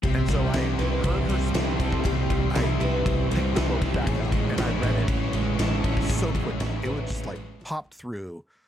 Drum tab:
RD |x-x-x-x-x-x-x-x-|x-x-x-x-x-x-x-x-|x-x-x-x-x-x-x-x-|x-x-x-x-x-x-x-x-|
SD |----o-o-----o---|----o-------o-o-|----o-------o---|----o-------o-o-|
BD |o-o-----o-----oo|o-o-----o-----oo|o-o-----o-----oo|o-o-----o-----oo|